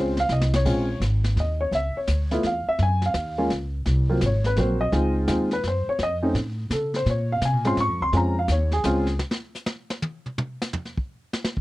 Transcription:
Already playing: C#2 G#3 C4 C#4 F4
0.00 C5
0.17 F5, snare
0.29 C2 D#5, snare
0.41 snare
0.54 C#5, snare
0.65 A#1 G#3 C4 C#4 F4, brush sweep, kick, snare, crash
1.00 G#1, snare, hi-hat pedal
1.24 snare
1.36 D#2 D#5, snare
1.61 C#5
1.71 C#2 E5, brush sweep, snare
1.96 C#5, muted upright bass stroke
2.07 D2, snare, hi-hat pedal
2.31 A3 B3 E4 F4, snare
2.43 E2 F5, snare
2.67 E5, muted upright bass stroke
2.79 F#2, brush sweep, snare
2.83 G#5
3.02 F5, snare
3.14 D#2, snare, hi-hat pedal
3.38 G#3 A#3 C#4 F4
3.50 C#2, snare
3.86 C2, brush sweep, snare
4.09 F#3 A#3 C4 F4
4.21 G#1, snare, hi-hat pedal
4.26 C#5
4.44 B4, snare
4.56 A#1 F#3 A#3 C4 F#4 C5, snare
4.81 D#5
4.92 C#2 G#3 C4 D#4 F4, brush sweep, snare
5.27 D#2 G#3 C4 D#4 F4, snare, hi-hat pedal
5.51 B4, snare
5.63 F#2, snare
5.68 C5
5.87 C#5, muted upright bass stroke
5.99 F2, brush sweep, snare
6.03 D#5
6.22 A3 C4 C#4 D#4
6.34 A2, snare
6.70 C#3 A4, snare, hi-hat pedal
6.94 C5, snare
7.06 A#2, brush sweep, snare
7.10 C#5
7.32 F5
7.41 C3, snare, hi-hat pedal
7.45 G#5
7.53 A#2
7.65 G#2 G#3 C4 C#4 F4 C6, snare
7.77 G#2 C#6, snare
7.88 F2
8.01 C#2 C6
8.12 F2 G#3 C4 C#4 F4, brush sweep, snare
8.17 A#5
8.39 F5
8.48 D#2 C#5, snare, hi-hat pedal
8.71 G#4, snare
8.84 C#2 G#3 C4 C#4 F4, snare, hi-hat pedal
9.07 snare
9.19 snare
9.31 snare
9.55 snare, hi-hat pedal
9.66 snare
9.90 snare
10.02 high tom
10.26 mid tom
10.38 mid tom
10.62 snare, hi-hat pedal
10.73 floor tom
10.85 snare
10.98 kick
11.33 snare
11.45 snare
11.57 kick

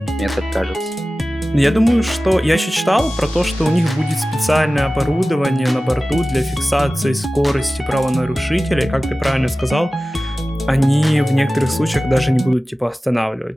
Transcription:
Already playing: C#3 E3 G#3
0.08 C#2 C#4 G#4, closed hi-hat
0.19 closed hi-hat
0.30 D#4, clap, closed hi-hat
0.41 E4
0.52 closed hi-hat
0.64 F#4
0.75 G#3 G#4, closed hi-hat
0.80 closed hi-hat
0.86 closed hi-hat
0.92 closed hi-hat
0.97 E3, closed hi-hat
1.19 C#2 C#3 E4, closed hi-hat
1.42 E3, closed hi-hat
1.64 G#3, closed hi-hat
1.87 C#2 C#4 F#4, closed hi-hat
2.09 E4 D#5, clap, closed hi-hat
2.32 C#2, closed hi-hat
2.43 D#4
2.54 G#3 F#4
2.76 E3 G#4
2.98 A1 A2 C#6, closed hi-hat, crash, downlifter
3.21 E3, closed hi-hat
3.43 A3, closed hi-hat
3.66 A2 B3 G#5, closed hi-hat
3.77 closed hi-hat
3.88 C#4, clap, closed hi-hat
3.99 F#5
4.11 closed hi-hat
4.22 G#5
4.33 A3 A5, closed hi-hat
4.39 closed hi-hat
4.44 E2, closed hi-hat
4.50 closed hi-hat
4.55 E3, closed hi-hat
4.61 A2
4.78 B1 B2 F#5, closed hi-hat
5.00 D#3, closed hi-hat
5.11 B2
5.23 F#3, closed hi-hat
5.44 B2 B3 G#5, closed hi-hat
5.67 D#4 F#5, clap, closed hi-hat
5.90 B1, closed hi-hat
6.01 E5
6.12 B1 F#3 F#5, closed hi-hat
6.18 closed hi-hat
6.23 closed hi-hat
6.29 closed hi-hat
6.35 B1 D#3, open hi-hat
6.57 C#2 C#3 C#6, closed hi-hat
6.79 E3, closed hi-hat
6.91 G#2
7.02 G#3, closed hi-hat
7.24 C#2 C#4 G#5, closed hi-hat
7.35 closed hi-hat
7.46 D#4, clap, closed hi-hat
7.58 E5
7.69 closed hi-hat
7.80 F#5
7.91 G#3 G#5, closed hi-hat
7.97 closed hi-hat
8.02 closed hi-hat
8.08 closed hi-hat
8.14 E3, closed hi-hat
8.36 C#2 C#3 E5, closed hi-hat
8.58 E3, closed hi-hat
8.80 G#3, closed hi-hat
9.03 C#2 C#4 F#5, closed hi-hat
9.25 D#3 E5, clap, closed hi-hat
9.48 C#2, closed hi-hat
9.59 D#5
9.70 G#3 F#5
9.93 E3 G#5
10.14 A1 A2 A3 A4 B4 C#5 C#6, closed hi-hat
10.38 E3, closed hi-hat
10.60 A3, closed hi-hat
10.82 A2 B3 G#5, closed hi-hat
10.94 closed hi-hat
11.05 C#4, clap, closed hi-hat
11.16 F#5
11.27 closed hi-hat
11.38 G#5
11.49 A3 A5, closed hi-hat
11.55 closed hi-hat
11.61 E2, closed hi-hat
11.66 closed hi-hat
11.72 E3, closed hi-hat
11.77 A2
11.94 B1 B2 B3 F#5, closed hi-hat
12.17 D#3, closed hi-hat
12.28 B2
12.39 F#3, closed hi-hat

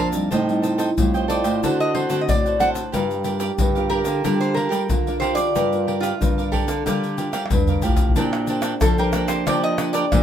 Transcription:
Already playing: F2 A#2 F3 A3 D4 A#4
0.00 D5 F5 A5
0.13 G3 C4 D#4, pandeiro, shaker
0.31 A2 D#4 A4 C5 D#5 G5, pandeiro, shaker, surdo
0.49 G3 C4 D#4, pandeiro, shaker
0.62 A4 C5 D#5 G5, pandeiro, shaker
0.78 A4 C5 D#5 G5, pandeiro, shaker
0.97 A2 G3 C4 D#4 F4, pandeiro, shaker, surdo
1.14 C5 D#5 G5, pandeiro, shaker
1.28 A4 C5 D5 D#5 G5, pandeiro, shaker
1.44 A2 C5 D#5 G5, pandeiro, shaker
1.63 D3 A3 C4 D4 F#4 A4 C5 F#5, pandeiro, shaker, surdo
1.80 D#5, pandeiro, shaker
1.94 A3 C4 D4 F#4 A4 C5 F#5, pandeiro
2.09 D3 A3 C4 D4 F#4 A4 C5 F#5, pandeiro, shaker
2.21 D#5
2.29 A2 D5, pandeiro, shaker, surdo
2.45 A4 C5 F#5, pandeiro, shaker
2.59 A3 C4 D4 F#4 A4 C5 F#5, pandeiro, shaker
2.75 pandeiro, shaker
2.92 G2 G3 D4 F4 G4 A#4 D5 F5, pandeiro, shaker, surdo
3.11 pandeiro, shaker
3.24 D4 F4 G4 A#4 D5 F5, pandeiro, shaker
3.40 G4 A#4 D5 F5, pandeiro, shaker
3.58 G2 D3, pandeiro, shaker, surdo
3.75 D4 F4 A#4 D5 F5, pandeiro, shaker
3.90 G4 A#4 D5 F5, pandeiro
4.05 D3 A#4 D5 F5, pandeiro, shaker
4.24 D3 G3 D4 F4 G4 A#4 D5 F5, pandeiro, shaker, surdo
4.40 C5, pandeiro, shaker
4.54 D4 G4 A#4 D5 F5, pandeiro
4.70 G3 G4 A#4 D5 F5, pandeiro, shaker
4.89 D3 F4, pandeiro, shaker, surdo
5.07 D4 F4 A#4 D5 F5, pandeiro, shaker
5.20 G4 A#4 C5 D5 F5, pandeiro
5.35 D4 F4 A#4 D5, pandeiro, shaker
5.55 G2 G3 G4 A#4 D5 F5, pandeiro, shaker, surdo
5.73 D4 F4 A#4, pandeiro, shaker
5.87 G4 A#4 D5 F5, pandeiro
6.00 F4 G4 A#4 D5 F5, pandeiro, shaker
6.20 G2 D3 D4 F4 A#4, pandeiro, shaker, surdo
6.38 A#4 D5 F5, pandeiro, shaker
6.52 G4 A4 A#4 D5 F5, pandeiro, surdo
6.68 D3 A#4 D5 F5, pandeiro, shaker
6.86 D3 G3 D4 F4 G4 A#4 D5 F5, pandeiro, shaker, surdo
7.03 pandeiro, shaker
7.18 D4 F4 G4 A#4 D5 F5, pandeiro, shaker
7.33 G3 G4 A#4 D5 F5, pandeiro, tamborim, shaker
7.46 tamborim
7.50 G2 D3 D4, pandeiro, shaker, surdo
7.56 surdo
7.67 A#4 D5 F5, surdo, pandeiro, shaker
7.82 A2 D4 F4 G4 A#4 D5 F5, pandeiro, shaker
7.88 surdo
7.97 pandeiro, shaker, surdo
8.09 surdo
8.16 A#2 A#3 D4 G4 A#4 C5 D5 G5, pandeiro, shaker, surdo
8.33 pandeiro, tamborim, shaker
8.47 D4 G4 A#4 C5 D5 G5, pandeiro, shaker
8.62 D4 A#4 D5 G5, pandeiro, tamborim, shaker
8.81 F3 A4, pandeiro, tamborim, shaker, surdo
8.98 D4 G4 A#4 C5 D5 G5, pandeiro, shaker
9.13 A#3 D4 A#4 D5 G5, pandeiro, tamborim, shaker
9.28 D4 G4 A#4 C5 D5 G5, pandeiro, tamborim, shaker
9.46 F3 A#3 D4 G4 A#4 C5 D5 G5, pandeiro, tamborim, shaker, surdo
9.64 D#5, pandeiro, shaker
9.78 D4 A#4 D5 G5, pandeiro, tamborim, shaker
9.93 D4 G4 A#4 C5 D5 G5, pandeiro, shaker
10.12 A#2 F3, pandeiro, tamborim, shaker, surdo

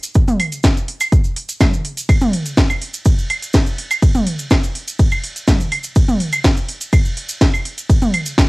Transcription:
0.03 closed hi-hat, cabasa
0.14 kick, closed hi-hat, cabasa
0.28 mid tom, cabasa
0.40 open hi-hat, claves
0.52 closed hi-hat, cabasa
0.63 kick, snare, closed hi-hat, cabasa
0.77 cabasa
0.88 open hi-hat
1.00 closed hi-hat, cabasa, claves
1.12 kick, closed hi-hat, cabasa
1.24 cabasa
1.36 open hi-hat
1.49 closed hi-hat, cabasa
1.60 kick, snare, closed hi-hat, mid tom, cabasa, claves
1.74 cabasa
1.85 open hi-hat
1.97 closed hi-hat, cabasa
2.09 kick, closed hi-hat, ride, cabasa, claves
2.21 mid tom, cabasa
2.33 open hi-hat
2.46 closed hi-hat, cabasa
2.57 kick, snare, closed hi-hat, ride, cabasa
2.70 cabasa, claves
2.82 open hi-hat
2.94 closed hi-hat, cabasa
3.05 kick, closed hi-hat, ride, cabasa
3.18 cabasa
3.30 open hi-hat, claves
3.42 closed hi-hat, cabasa
3.53 kick, snare, closed hi-hat, ride, cabasa
3.66 cabasa
3.78 open hi-hat
3.91 closed hi-hat, cabasa, claves
4.02 kick, closed hi-hat, ride, cabasa
4.15 mid tom, cabasa
4.27 open hi-hat
4.39 closed hi-hat, cabasa
4.50 kick, snare, closed hi-hat, ride, cabasa, claves
4.63 cabasa
4.75 open hi-hat
4.88 closed hi-hat, cabasa
4.99 kick, closed hi-hat, ride, cabasa
5.11 cabasa, claves
5.24 open hi-hat
5.36 closed hi-hat, cabasa
5.47 kick, snare, closed hi-hat, mid tom, ride, cabasa
5.60 cabasa
5.72 open hi-hat, claves
5.83 closed hi-hat, cabasa
5.96 kick, closed hi-hat, ride, cabasa
6.08 mid tom, cabasa
6.20 open hi-hat
6.33 closed hi-hat, cabasa, claves
6.44 kick, snare, closed hi-hat, ride, cabasa
6.57 cabasa
6.69 open hi-hat
6.81 closed hi-hat, cabasa
6.93 kick, closed hi-hat, ride, cabasa, claves
7.05 cabasa
7.17 open hi-hat
7.29 closed hi-hat, cabasa
7.41 kick, snare, closed hi-hat, ride, cabasa
7.54 cabasa, claves
7.65 open hi-hat
7.78 closed hi-hat, cabasa
7.90 kick, closed hi-hat, ride, cabasa
8.02 mid tom, cabasa
8.14 open hi-hat, claves
8.26 closed hi-hat, cabasa
8.38 kick, snare, closed hi-hat, ride, cabasa

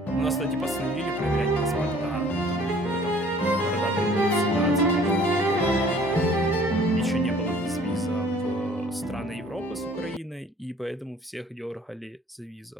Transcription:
Already playing: G4 D#5
0.06 C2 C4 C5
0.35 D4 D5
0.43 D#4 D#5
0.62 D#4 F4 G4 C5 F5
0.81 D#4 D#5
0.99 F4 F5
1.18 D2 F4 G4 B4 G5
1.56 F4 F5
1.73 D#2 D#4 G4 C5 D#5
1.94 D4 D5
2.12 C4 C5
2.30 F2 F4 F5
2.59 G4 G5
2.67 G#4 G#5
2.85 C4 G#4 A#4 C5 A#5
3.05 G#4 G#5
3.23 A#4 A#5
3.41 G2 C4 E4 A#4 C5 C6
3.60 G#4 G#5
3.78 A#4 A#5
3.96 G#2 C4 F4 G#4 G#5
4.15 G4 G5
4.33 F4 F5
4.51 F2 D4 F4 A4 D5
4.79 E4 E5
4.85 F4
4.89 F5
5.03 G2 D4 F4 G4 B4 G5
5.21 F4 F5
5.40 G4 G5
5.59 C2 C4 E4 C5 E5
5.87 F4 F5
5.96 G4 G5
6.14 E2 C4 E4 A4 C5 A5
6.33 G4 G5
6.52 A4 A5
6.70 F2 A3 A4
7.00 B3 B4
7.08 C4 C5
7.27 C4 D4 A4 D5
7.46 F4 F5
7.65 D4 D5
7.79 C4
7.84 G2 B3 B4
8.44 B3 D4 G4
9.02 C2 E4
9.20 G3 D4
9.39 C4 E4
9.58 G4
9.77 E4 C5
9.96 G3 A4
10.13 D2 B3 B4

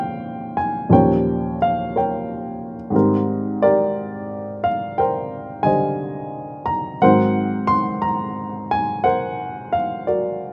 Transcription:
Already playing: A#2 F3 G#3 C#4 C#5 F5 G5
0.57 G#5
0.89 D#2 A#2 F3 G3 C#4 A#4 C#5 G5
1.62 F5
1.96 A#4 C#5 G5
2.90 G#2 D#3 G3 C4
2.96 A#4
3.62 G4 A#4 D5
4.64 F5
4.98 A#4 C5 G5
5.63 D3 G3 C5 D#5 G#5
6.66 A#5
7.02 G#2 D#3 F#3 C4 A#4 C5 F#5
7.67 C6
8.02 A#5
8.71 G#5
9.04 A#4 C5 F#5
9.73 F5
10.07 F#4 A#4 D5

